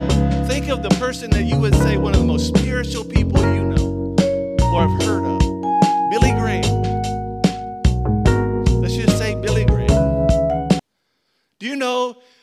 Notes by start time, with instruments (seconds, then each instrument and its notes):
Already playing: reed electric piano F3 C#4 D#4 B4, vibraphone F5
0.09 double bass C#2, closed hi-hat
0.30 snare
0.51 closed hi-hat
0.91 snare, closed hi-hat
1.32 double bass D#2, kick, closed hi-hat
1.52 double bass C#3
1.72 double bass C#2, reed electric piano F3 C#4 D#4 A#4, kick, closed hi-hat
1.81 reed electric piano B4
2.14 double bass D#2, kick, closed hi-hat
2.54 double bass C#2, snare, closed hi-hat
2.95 closed hi-hat
3.16 double bass F1, kick
3.35 double bass F#1, reed electric piano F#3 C#4 E4 A4, kick, closed hi-hat
3.43 reed electric piano A#4
3.77 kick, closed hi-hat
4.18 vibraphone C#5, snare, closed hi-hat
4.59 double bass A#1, vibraphone A#5, kick, closed hi-hat
4.78 double bass F#2
4.99 reed electric piano F#3 C#4 E4 A#4, closed hi-hat
5.40 kick, closed hi-hat
5.63 vibraphone G#5
5.82 snare, closed hi-hat
6.21 double bass G#1, reed electric piano G#3 B3 F#4 A4, kick, closed hi-hat
6.25 vibraphone F#5
6.30 reed electric piano A#4
6.63 double bass G#1, vibraphone F#5, closed hi-hat
6.83 snare
7.04 closed hi-hat
7.44 snare, closed hi-hat
7.85 double bass B1, kick, closed hi-hat
8.05 double bass G#2
8.25 double bass G#1, reed electric piano G#3 B3 F#4 A#4, kick, closed hi-hat
8.66 double bass A#1, kick, closed hi-hat
9.08 double bass G#1, reed electric piano D#5, snare, closed hi-hat
9.47 double bass A#1, reed electric piano B4, closed hi-hat
9.68 double bass B1, reed electric piano G#4, kick
9.88 double bass C#2, reed electric piano D#3 E3 C#4 A#4, vibraphone E5, kick, closed hi-hat
9.97 reed electric piano B4
10.29 kick, closed hi-hat
10.50 vibraphone F#5
10.70 snare, closed hi-hat